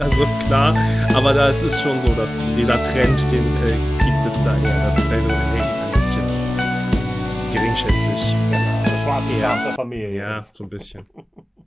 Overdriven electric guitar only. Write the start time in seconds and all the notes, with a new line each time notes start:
Already playing: B2 B3 E4
0.13 A2
0.46 E3
0.77 A3
1.10 A4
1.41 C#4
1.75 E3
2.07 D3
2.39 D3
2.72 A3
3.05 F#4
3.36 D4
3.70 D3
4.01 C#3
4.34 E3
4.66 A3
5.00 E4
5.33 C#4
5.64 E3
5.96 B2
6.30 F#3
6.61 B3
6.94 F#4
7.26 D4
7.59 F#3
7.91 A2
8.21 E3
8.54 A3
8.87 E4
9.20 C#4
9.53 E3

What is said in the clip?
Also klar, aber das ist schon so, dass dieser Trend, den äh, gibt es da eher, dass Basil Hayden ein bisschen geringschätzig. genau, das schwarze Ja. Schaf der Familie Ja, so ein bisschen.